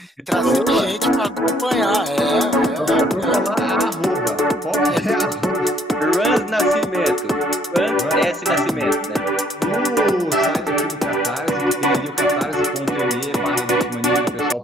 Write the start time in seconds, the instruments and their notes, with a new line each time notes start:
0.32 supersaw synth B3 C#4 E4 A4 C#5, kick, closed hi-hat
0.43 closed hi-hat
0.55 closed hi-hat
0.67 supersaw synth B3 C#4 E4 A4 C#5, closed hi-hat
0.78 kick, closed hi-hat
0.90 closed hi-hat
1.01 supersaw synth B3 C#4 E4 A4 F#5, closed hi-hat
1.13 closed hi-hat
1.25 kick, closed hi-hat
1.36 supersaw synth B3 C#4 E4 A4 B4, closed hi-hat
1.48 closed hi-hat
1.60 closed hi-hat
1.71 supersaw synth B3 C#4 E4 A4 C#5, kick, closed hi-hat
1.83 closed hi-hat
1.95 closed hi-hat
2.06 closed hi-hat
2.18 supersaw synth B3 C#4 E4 A4 C#5, kick, closed hi-hat
2.29 closed hi-hat
2.41 closed hi-hat
2.53 supersaw synth B3 C#4 E4 A4 C#5, closed hi-hat
2.64 kick, closed hi-hat
2.76 closed hi-hat
2.88 supersaw synth B3 C#4 E4 A4 F#5, closed hi-hat
2.99 closed hi-hat
3.11 kick, closed hi-hat
3.22 supersaw synth B3 C#4 E4 A4 B4, closed hi-hat
3.34 closed hi-hat
3.46 closed hi-hat
3.57 supersaw synth B3 C#4 E4 A4 C#5, kick, closed hi-hat
3.69 closed hi-hat
3.81 closed hi-hat
3.92 closed hi-hat
4.04 supersaw synth D4 F#4 A4, kick, closed hi-hat
4.15 closed hi-hat
4.27 closed hi-hat
4.39 supersaw synth D4 F#4 A4, closed hi-hat
4.50 kick, closed hi-hat
4.62 closed hi-hat
4.74 supersaw synth D4 F#4 D5, closed hi-hat
4.85 closed hi-hat
4.97 kick, closed hi-hat
5.08 supersaw synth D4 F#4 A4, closed hi-hat
5.20 closed hi-hat
5.32 closed hi-hat
5.43 supersaw synth D4 F#4 A4, kick, closed hi-hat
5.55 closed hi-hat
5.67 closed hi-hat
5.78 closed hi-hat
5.90 supersaw synth D4 F#4 A4, kick, closed hi-hat
6.02 closed hi-hat
6.13 closed hi-hat
6.25 supersaw synth D4 F#4 A4, closed hi-hat
6.36 kick, closed hi-hat
6.48 closed hi-hat
6.60 supersaw synth D4 F#4 D5, closed hi-hat
6.71 closed hi-hat
6.83 kick, closed hi-hat
6.95 supersaw synth D4 F#4 A4, closed hi-hat
7.06 closed hi-hat
7.18 closed hi-hat
7.29 supersaw synth D4 F#4 A4, kick, closed hi-hat
7.41 closed hi-hat
7.53 closed hi-hat
7.64 closed hi-hat
7.76 supersaw synth D4 G4 B4, kick, closed hi-hat
7.88 closed hi-hat
7.99 closed hi-hat
8.11 supersaw synth D4 G4 B4, closed hi-hat
8.22 kick, closed hi-hat
8.34 closed hi-hat
8.46 supersaw synth D4 G4 E5, closed hi-hat
8.57 closed hi-hat
8.69 kick, closed hi-hat
8.80 supersaw synth D4 G4 A4, closed hi-hat
8.92 closed hi-hat
9.04 closed hi-hat
9.15 supersaw synth D4 G4 B4, kick, closed hi-hat
9.27 closed hi-hat
9.39 closed hi-hat
9.50 closed hi-hat
9.62 supersaw synth D4 G4 B4, kick, closed hi-hat
9.74 closed hi-hat
9.85 closed hi-hat
9.97 supersaw synth D4 G4 B4, closed hi-hat
10.08 kick, closed hi-hat
10.20 closed hi-hat
10.32 supersaw synth D4 G4 E5, closed hi-hat
10.43 closed hi-hat
10.55 kick, closed hi-hat
10.67 supersaw synth D4 G4 A4, closed hi-hat
10.78 closed hi-hat
10.90 closed hi-hat
11.01 supersaw synth D4 G4 B4, kick, closed hi-hat
11.13 closed hi-hat
11.25 closed hi-hat
11.36 closed hi-hat
11.48 supersaw synth D4 F#4 B4, kick, closed hi-hat
11.60 closed hi-hat
11.71 closed hi-hat
11.83 supersaw synth D4 F#4 B4, closed hi-hat
11.95 kick, closed hi-hat
12.06 closed hi-hat
12.18 supersaw synth D4 F#4 D5, closed hi-hat
12.29 closed hi-hat
12.41 kick, closed hi-hat
12.53 supersaw synth D4 F#4 A4, closed hi-hat
12.64 closed hi-hat
12.76 closed hi-hat
12.88 supersaw synth D4 F#4 B4, kick, closed hi-hat
12.99 closed hi-hat
13.11 closed hi-hat
13.23 closed hi-hat
13.34 supersaw synth D4 F#4 B4, kick, closed hi-hat
13.46 closed hi-hat
13.57 closed hi-hat
13.69 supersaw synth D4 F#4 B4, closed hi-hat
13.81 kick, closed hi-hat
13.92 closed hi-hat
14.04 supersaw synth D4 F#4 D5, closed hi-hat
14.16 closed hi-hat
14.27 kick, closed hi-hat
14.39 supersaw synth D4 F#4 A4, closed hi-hat